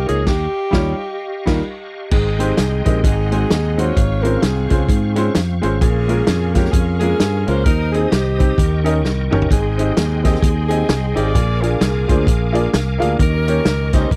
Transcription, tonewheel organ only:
0.00 0.26 A#4 medium
0.00 0.23 D#5 medium
0.00 2.09 F5 medium
0.00 2.09 C#6 medium
0.28 2.11 G4 medium
0.28 2.11 D#5 medium
2.13 3.02 G#4 medium
2.13 3.96 D#5 medium
2.13 3.04 G5 medium
2.13 3.95 C6 medium
3.03 3.95 G#4 medium
3.03 3.96 F#5 medium
3.97 5.80 C4 medium
3.97 7.63 F5 medium
3.97 7.63 C#6 medium
5.82 7.65 A#4 medium
7.66 8.58 C5 medium
7.66 11.32 D#5 medium
7.66 8.58 D#6 medium
8.59 9.50 A#4 medium
8.59 9.49 G5 medium
8.59 9.50 C#6 medium
9.50 11.33 G#4 medium
9.50 11.33 G5 medium
9.50 11.33 C6 medium
11.35 14.16 A#4 medium
11.35 13.18 F5 medium
11.35 13.18 G#5 medium
11.35 13.17 D6 medium
13.20 14.16 D#5 medium
13.20 14.16 C#6 medium

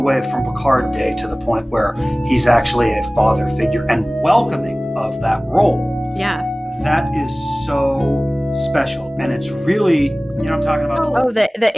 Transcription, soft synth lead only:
0.00 0.78 F#5 loud
0.80 1.55 F#5 loud
1.93 2.04 G#5 medium
2.02 2.44 A5 loud
2.42 3.23 G#5 loud
3.21 3.59 F#5 loud
3.61 3.97 D#5 medium
4.02 4.43 D#5 medium
4.42 5.53 E5 loud
5.53 5.63 F5 medium
5.62 6.84 F#5 loud
6.83 7.23 G#5 loud
7.21 7.96 A5 loud
7.94 8.05 F#5 medium
8.03 9.24 E5 loud
9.23 10.40 C#5 medium
10.43 11.24 D5 loud

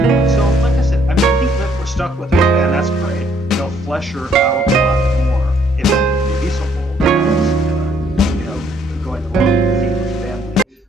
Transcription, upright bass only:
0.01 1.93 C2 medium
1.96 2.31 C3 soft
2.32 4.25 F2 medium
4.30 muted upright bass stroke soft
4.67 5.80 C2 medium
5.83 6.97 C#2 medium
7.00 8.14 D#2 medium
8.18 9.33 D#2 medium
9.36 10.62 G#1 medium

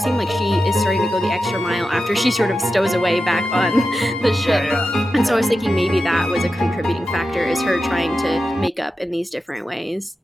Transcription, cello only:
0.03 0.11 G2 medium
0.27 0.35 G2 medium
0.51 0.59 G2 medium
0.74 0.82 G#2 medium
0.98 1.06 G#2 medium
1.21 1.29 G#2 medium
1.45 1.53 A#2 medium
1.69 1.77 A#2 medium
1.92 2.00 A#2 medium
2.16 2.24 A#2 medium
2.38 2.46 A#2 medium
2.62 2.70 A#2 medium
2.85 2.93 A2 medium
3.08 3.16 A2 medium
3.32 3.40 A2 medium
3.54 3.62 A#2 medium
3.77 3.85 A#2 medium
4.01 4.09 A#2 medium
4.24 4.32 G2 medium
4.47 4.55 G2 medium
4.71 4.79 G2 medium
4.94 5.02 G#2 medium
5.18 5.26 G#2 medium
5.42 5.50 G#2 medium
5.66 5.74 F2 medium
5.90 5.98 F2 medium
6.14 6.22 F2 medium
6.37 6.45 F2 medium
6.60 6.68 F2 medium
6.84 6.92 F2 medium
7.09 7.78 D#2 medium
7.83 8.61 D#2 medium
8.59 8.68 G#2 soft

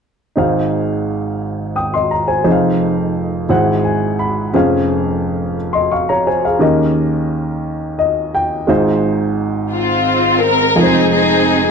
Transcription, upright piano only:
0.36 2.41 G#1 soft
0.36 2.41 G#2 soft
0.36 2.41 D#4 soft
0.36 2.41 G#4 soft
0.36 1.74 C5 soft
0.36 1.74 F5 medium
1.76 1.93 G5 soft
1.76 1.93 D#6 soft
1.94 2.11 D#5 soft
1.94 2.10 C6 soft
2.11 2.28 A#5 soft
2.28 2.43 C5 soft
2.28 2.61 G#5 soft
2.44 3.45 F1 soft
2.44 3.45 F2 medium
2.44 3.49 D#4 soft
2.44 3.48 G#4 soft
2.44 3.49 C5 soft
2.44 2.52 D#5 soft
2.52 3.53 F5 soft
3.49 4.50 G#1 medium
3.49 4.50 G#2 soft
3.49 4.53 E4 soft
3.49 4.53 G#4 soft
3.49 4.53 C5 soft
3.49 4.54 F#5 medium
3.84 4.17 G#5 soft
4.19 4.51 B5 soft
4.53 6.58 F1 soft
4.53 6.58 F2 medium
4.53 6.57 C#4 medium
4.53 5.56 G#4 soft
4.53 5.56 C5 soft
4.53 5.57 F5 medium
5.73 5.91 D#5 soft
5.73 5.90 C6 soft
5.92 6.09 F5 soft
5.92 6.08 C#6 soft
6.09 6.26 C#5 soft
6.09 6.26 A#5 soft
6.27 6.43 C5 soft
6.27 6.43 G#5 soft
6.45 6.78 G#4 soft
6.45 6.78 F5 soft
6.59 8.65 D#2 medium
6.59 8.65 D#3 medium
6.59 8.64 C#4 medium
6.59 8.64 G4 soft
6.59 8.65 A#4 soft
6.59 7.97 D#5 medium
7.99 8.32 D#5 medium
8.34 8.67 G5 medium
8.67 10.72 G#1 medium
8.67 10.72 G#2 medium
8.67 10.72 G#3 medium
8.67 10.72 D#4 medium
8.67 10.73 F4 medium
8.67 10.73 C5 medium
10.75 11.70 F1 soft
10.75 11.70 F2 soft
10.75 11.70 G#3 soft
10.75 11.70 D#4 soft
10.75 11.70 F4 soft
10.75 10.84 A#4 soft
10.84 11.70 C5 medium

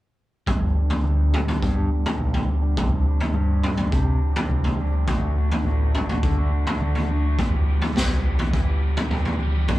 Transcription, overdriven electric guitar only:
0.47 1.01 G2 medium
0.47 1.02 D3 medium
0.47 0.75 G3 medium
0.47 0.75 B3 medium
0.47 0.77 D4 medium
0.47 0.78 G4 medium
0.75 0.93 G3 medium
0.75 0.91 B3 medium
0.75 0.90 D4 medium
0.75 0.89 G4 medium
0.90 1.04 G3 medium
0.90 1.03 B3 soft
0.90 1.05 D4 medium
0.90 1.05 G4 medium
1.03 1.61 G2 medium
1.03 1.62 D3 medium
1.03 1.32 G3 medium
1.03 1.32 B3 medium
1.03 1.34 D4 medium
1.03 1.35 G4 medium
1.32 1.48 G3 medium
1.32 1.47 B3 medium
1.32 1.47 D4 medium
1.32 1.45 G4 medium
1.46 1.77 G3 soft
1.46 1.76 B3 medium
1.46 1.76 D4 medium
1.46 1.74 G4 medium
1.75 2.06 G3 medium
1.75 2.05 B3 medium
1.75 2.05 D4 medium
1.75 2.03 G4 medium
2.04 2.18 G3 medium
2.04 2.19 B3 medium
2.04 2.20 D4 medium
2.04 2.20 G4 medium
2.18 2.75 G2 medium
2.18 2.75 D3 medium
2.18 2.45 G3 medium
2.18 2.46 B3 medium
2.18 2.48 D4 medium
2.18 2.48 G4 medium
2.46 2.64 G3 medium
2.46 2.62 B3 medium
2.46 2.63 D4 medium
2.46 2.61 G4 medium
2.62 2.76 G3 medium
2.62 2.76 B3 medium
2.62 2.78 D4 medium
2.62 2.75 G4 medium
2.76 3.33 C3 medium
2.76 3.04 G3 medium
2.76 3.05 C4 medium
2.76 3.07 D4 medium
2.76 3.07 G4 medium
3.05 3.34 G3 medium
3.05 3.21 C4 medium
3.05 3.20 D4 medium
3.05 3.18 G4 medium
3.19 3.35 C4 medium
3.19 3.36 D4 medium
3.19 3.37 G4 medium
3.34 3.92 C3 medium
3.34 3.62 G3 medium
3.34 3.63 C4 medium
3.34 3.65 D4 medium
3.34 3.65 G4 medium
3.63 4.06 G3 medium
3.63 3.79 C4 medium
3.63 3.79 D4 medium
3.63 3.76 G4 medium
3.77 4.07 C4 medium
3.77 4.06 D4 medium
3.77 4.04 G4 medium
4.05 4.35 C4 medium
4.05 4.35 D4 medium
4.05 4.32 G4 medium
4.33 4.50 C4 medium
4.33 4.52 D4 medium
4.33 4.51 G4 medium
4.49 5.05 C3 medium
4.49 4.76 G3 medium
4.49 4.78 C4 medium
4.49 4.80 D4 medium
4.49 4.80 G4 loud
4.78 5.05 G3 medium
4.78 4.94 C4 medium
4.78 4.94 D4 medium
4.78 4.91 G4 medium
4.92 5.06 C4 medium
4.92 5.07 D4 medium
4.92 5.05 G4 medium
5.05 5.34 D3 medium
5.05 5.35 A3 medium
5.05 5.37 D4 medium
5.05 5.37 F#4 loud
5.35 5.62 D3 medium
5.35 5.51 A3 medium
5.35 5.51 D4 medium
5.35 5.48 F#4 medium
5.49 5.64 A3 medium
5.49 5.66 D4 medium
5.49 5.65 F#4 medium
5.63 5.91 D3 medium
5.63 5.92 A3 medium
5.63 5.94 D4 medium
5.63 5.94 F#4 loud
5.92 6.36 D3 medium
5.92 6.10 A3 medium
5.92 6.09 D4 medium
5.92 6.06 F#4 medium
6.08 6.39 A3 soft
6.08 6.38 D4 medium
6.08 6.35 F#4 medium
6.37 6.68 A3 medium
6.37 6.67 D4 medium
6.37 6.64 F#4 medium
6.66 6.80 A3 medium
6.66 6.82 D4 medium
6.66 6.82 F#4 medium
6.80 7.08 D3 medium
6.80 7.09 A3 medium
6.80 7.10 D4 loud
6.80 7.11 F#4 medium
7.09 7.36 D3 medium
7.09 7.26 A3 medium
7.09 7.25 D4 medium
7.09 7.23 F#4 medium
7.24 7.38 A3 medium
7.24 7.40 D4 medium
7.24 7.37 F#4 medium
7.38 7.94 E2 medium
7.38 7.95 B2 medium
7.38 7.66 E3 medium
7.38 7.67 G3 medium
7.38 7.68 B3 medium
7.38 7.70 G4 medium
7.67 7.83 E3 medium
7.67 7.83 G3 medium
7.67 7.82 B3 medium
7.67 7.80 G4 medium
7.81 7.96 E3 medium
7.81 7.97 G3 medium
7.81 7.98 B3 medium
7.81 7.98 G4 medium
7.96 8.53 E2 medium
7.96 8.54 B2 medium
7.96 8.22 E3 medium
7.96 8.24 G3 medium
7.96 8.25 B3 medium
7.96 8.26 G4 medium
8.23 8.41 E3 medium
8.23 8.41 G3 medium
8.23 8.39 B3 medium
8.23 8.39 G4 medium
8.39 8.69 E3 soft
8.39 8.70 G3 medium
8.39 8.68 B3 medium
8.39 8.68 G4 medium
8.68 8.99 E3 medium
8.68 8.99 G3 medium
8.68 8.97 B3 medium
8.68 8.97 G4 medium
8.98 9.11 E3 medium
8.98 9.12 G3 medium
8.98 9.12 B3 medium
8.98 9.13 G4 medium
9.10 9.67 E2 medium
9.10 9.67 B2 medium
9.10 9.39 E3 medium
9.10 9.41 G3 medium
9.10 9.41 B3 medium
9.10 9.42 G4 medium
9.40 9.55 E3 medium
9.40 9.55 G3 medium
9.40 9.53 B3 medium
9.40 9.53 G4 medium
9.53 9.68 E3 medium
9.53 9.70 G3 medium
9.53 9.67 B3 medium
9.53 9.71 G4 medium
9.68 9.78 G2 medium
9.68 9.78 D3 medium
9.68 9.78 G3 medium
9.68 9.78 B3 medium
9.68 9.78 D4 medium
9.68 9.78 G4 medium

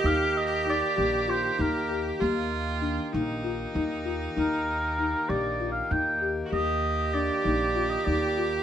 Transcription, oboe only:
0.06 0.39 F5 loud
0.37 0.68 D#5 medium
0.70 1.31 D5 medium
1.30 1.63 C5 medium
1.61 2.07 A#4 medium
4.39 5.31 A#4 medium
5.29 5.70 D5 medium
5.72 5.93 F5 medium
5.91 6.38 G5 medium
6.53 7.15 D#5 medium
7.14 7.91 D5 medium
7.90 8.06 D#5 medium
8.05 8.52 D5 medium

